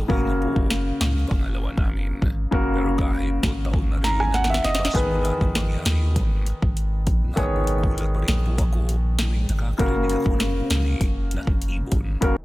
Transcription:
0.08 0.47 F#1 loud
0.08 2.48 C#3 medium
0.08 2.48 A#3 medium
0.08 2.48 F#4 medium
0.08 2.49 A#4 medium
0.08 kick loud
0.56 0.92 F#1 loud
0.56 kick medium
0.70 snare loud
1.01 1.25 C#2 medium
1.01 snare loud
1.31 1.68 F#1 loud
1.31 kick medium
1.78 2.13 F#1 medium
1.78 kick loud
2.22 2.46 G#1 medium
2.22 kick medium
2.51 3.39 F#1 loud
2.51 4.90 C#3 medium
2.51 4.91 A#3 medium
2.51 4.91 F#4 medium
2.51 4.91 A#4 medium
2.51 kick loud
2.99 kick medium
3.43 4.60 G#1 medium
3.43 kick medium
3.43 snare loud
3.74 kick medium
4.04 4.19 A#5 medium
4.04 snare medium
4.20 4.33 G#5 medium
4.20 cross-stick medium
4.34 4.49 F#5 medium
4.34 snare medium
4.44 snare medium
4.50 4.63 E5 medium
4.54 snare medium
4.64 4.89 F#1 medium
4.64 4.93 D#5 medium
4.64 snare medium
4.75 snare medium
4.85 snare medium
4.93 5.32 G#1 loud
4.93 7.33 D#3 medium
4.93 7.33 B3 medium
4.93 7.33 G#4 medium
4.93 7.34 B4 medium
4.93 kick loud
4.93 closed hi-hat medium
5.25 closed hi-hat medium
5.41 5.77 G#1 loud
5.41 kick medium
5.55 snare loud
5.55 closed hi-hat medium
5.85 6.17 D#2 medium
5.85 snare loud
5.85 closed hi-hat soft
6.16 6.53 G#1 loud
6.16 kick medium
6.16 closed hi-hat medium
6.46 closed hi-hat medium
6.62 7.08 G#1 medium
6.62 kick loud
6.77 closed hi-hat medium
7.07 7.31 A#1 medium
7.07 kick medium
7.07 closed hi-hat medium
7.36 8.24 G#1 loud
7.36 9.75 D#3 medium
7.36 9.75 B3 medium
7.36 9.76 G#4 medium
7.36 9.76 C#5 medium
7.36 kick loud
7.36 closed hi-hat medium
7.67 closed hi-hat medium
7.83 kick medium
7.98 closed hi-hat medium
8.28 9.45 A#1 medium
8.28 snare loud
8.28 closed hi-hat soft
8.58 kick medium
8.58 closed hi-hat medium
8.89 closed hi-hat medium
9.19 snare loud
9.19 closed hi-hat medium
9.49 9.73 G#1 loud
9.49 closed hi-hat medium
9.78 10.17 F#1 loud
9.78 12.17 C#3 medium
9.78 12.18 A#3 medium
9.78 12.18 F#4 medium
9.78 12.19 A#4 medium
9.78 kick loud
9.78 closed hi-hat medium
10.09 closed hi-hat medium
10.26 10.62 F#1 loud
10.26 kick medium
10.40 snare loud
10.40 closed hi-hat medium
10.70 10.95 C#2 medium
10.70 snare loud
10.70 closed hi-hat soft
11.01 11.38 F#1 loud
11.01 kick medium
11.01 closed hi-hat medium
11.31 closed hi-hat medium
11.47 11.83 F#1 medium
11.47 kick loud
11.62 closed hi-hat medium
11.92 12.16 G#1 medium
11.92 kick medium
11.92 closed hi-hat medium
12.21 12.37 F#1 loud
12.21 12.37 C#3 medium
12.21 12.37 A#3 medium
12.21 12.37 F#4 medium
12.21 12.37 A#4 medium
12.21 kick loud
12.21 closed hi-hat medium

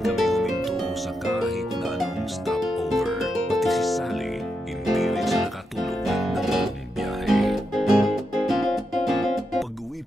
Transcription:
0.00 0.06 F4 soft
0.04 0.80 A#2 medium
0.04 0.48 C#4 medium
0.04 1.88 F4 medium
0.04 0.18 A#4 loud
0.18 0.48 A4 loud
0.48 1.23 C#4 medium
0.48 0.64 C5 loud
0.64 1.09 C#5 loud
0.79 1.25 F2 medium
0.79 1.25 D#5 loud
1.25 2.00 A#2 medium
1.25 1.40 C5 medium
1.41 2.01 A#4 medium
1.70 2.44 C#4 medium
1.70 1.85 C#5 medium
1.85 2.00 D#5 loud
2.00 2.15 F2 medium
2.00 2.45 F5 loud
2.16 2.30 A2 medium
2.31 2.45 F#2 medium
2.45 3.19 F2 medium
2.45 2.90 A4 loud
2.62 3.20 F4 medium
2.91 4.09 C4 medium
2.91 3.05 A4 loud
3.05 3.20 A#4 loud
3.20 3.65 F2 medium
3.20 3.65 C5 loud
3.35 3.50 A#4 loud
3.50 3.95 A4 loud
3.65 4.39 F2 medium
3.65 4.86 F4 medium
4.10 4.84 A3 medium
4.40 4.84 F2 medium
4.71 4.85 C4 medium
4.85 5.15 F2 medium
4.85 5.15 C3 medium
4.85 5.15 F3 medium
4.85 5.16 A3 medium
4.85 5.15 C4 medium
4.85 5.14 F4 medium
5.16 5.20 F3 soft
5.16 5.21 A3 medium
5.16 5.21 C4 medium
5.16 5.21 F4 medium
5.21 5.25 C3 medium
5.21 5.25 F3 medium
5.21 5.25 A3 medium
5.21 5.25 C4 medium
5.21 5.26 F4 medium
5.26 5.29 C3 medium
5.26 5.29 F3 medium
5.26 5.29 A3 medium
5.26 5.30 C4 medium
5.26 5.30 F4 medium
5.30 5.44 F2 medium
5.30 5.44 C3 medium
5.30 5.45 F3 medium
5.30 5.44 A3 medium
5.30 5.45 C4 loud
5.30 5.45 F4 medium
5.45 muted nylon-string guitar stroke medium
5.75 6.05 F3 medium
5.75 6.06 A3 medium
5.75 6.06 C4 medium
5.75 6.06 F4 medium
6.05 6.35 F#2 medium
6.05 6.36 C#3 medium
6.05 6.36 F#3 medium
6.05 6.36 A#3 medium
6.05 6.35 C#4 medium
6.05 6.34 F#4 medium
6.36 6.41 F#3 medium
6.36 6.42 A#3 medium
6.36 6.42 C#4 medium
6.36 6.42 F#4 medium
6.42 6.46 C#3 medium
6.42 6.46 F#3 medium
6.42 6.46 A#3 medium
6.42 6.46 C#4 medium
6.42 6.47 F#4 medium
6.47 6.50 C#3 medium
6.47 6.50 F#3 medium
6.47 6.50 A#3 medium
6.47 6.51 C#4 medium
6.47 6.51 F#4 medium
6.51 6.65 F#2 medium
6.51 6.65 C#3 medium
6.51 6.65 F#3 medium
6.51 6.65 A#3 loud
6.51 6.65 C#4 loud
6.51 6.66 F#4 loud
6.66 muted nylon-string guitar stroke medium
6.96 7.26 F#3 medium
6.96 7.26 A#3 medium
6.96 7.27 C#4 medium
6.96 7.27 F#4 medium
7.26 7.41 G#2 medium
7.26 7.42 C3 medium
7.26 7.42 D#3 medium
7.26 7.42 G#3 medium
7.26 7.42 C4 loud
7.26 7.41 G#4 medium
7.42 7.56 D#3 medium
7.42 7.57 G#3 medium
7.42 7.57 C4 medium
7.42 7.56 G#4 medium
7.57 muted nylon-string guitar stroke medium
7.72 7.87 D#3 soft
7.72 7.87 G#3 medium
7.72 7.87 C4 medium
7.72 7.87 G#4 medium
7.87 8.01 G#2 medium
7.87 8.02 C3 medium
7.87 8.02 D#3 medium
7.87 8.02 G#3 medium
7.87 8.02 C4 loud
7.87 8.01 G#4 loud
8.02 8.17 D#3 soft
8.02 8.17 G#3 soft
8.02 8.17 C4 medium
8.02 8.17 G#4 medium
8.17 muted nylon-string guitar stroke medium
8.33 8.48 D#3 medium
8.33 8.48 G#3 medium
8.33 8.47 C4 medium
8.33 8.47 G#4 medium
8.48 8.62 A#2 medium
8.48 8.62 F3 medium
8.48 8.63 C4 medium
8.48 8.63 C#4 medium
8.48 8.61 F4 medium
8.62 8.77 C4 medium
8.62 8.77 C#4 medium
8.62 8.77 F4 medium
8.77 muted nylon-string guitar stroke medium
8.92 9.07 C4 medium
8.92 9.07 C#4 soft
8.92 9.07 F4 medium
9.07 9.22 A#2 medium
9.07 9.22 F3 medium
9.07 9.23 C4 medium
9.07 9.22 C#4 medium
9.07 9.21 F4 medium
9.22 9.37 C4 medium
9.22 9.36 C#4 medium
9.22 9.37 F4 medium
9.37 muted nylon-string guitar stroke medium
9.52 9.63 C4 medium
9.52 9.63 C#4 soft
9.52 9.63 F4 medium

